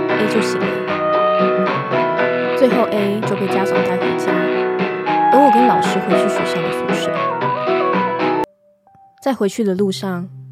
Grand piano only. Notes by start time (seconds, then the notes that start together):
0.10 D#3 D#4 D#5
0.35 F#3 F#4 A4
0.88 D#3 D#4 D#5
1.13 F#3 F#4 A4
1.66 F#3 F#4 A4
1.92 E3 E4 E5
2.45 B3 B4
2.72 E3 E4 E5
3.22 B3 B4
3.49 B3 B4
4.01 D#3 D#4 D#5
4.28 D#3 D#4 D#5
4.54 F#3 F#4 A4
5.06 D#3 D#4 D#5
5.32 F#3 F#4 A4
5.84 F#3 F#4 A4
6.11 E3 E4 E5
6.63 B3 B4
6.89 E3 E4 E5
7.41 B3 B4
7.67 B3 B4
8.19 D#3 D#4 D#5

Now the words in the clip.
，A 就醒了。最后，A 就被家长带回家，而我跟老师回去学校的宿舍。在回去的路上，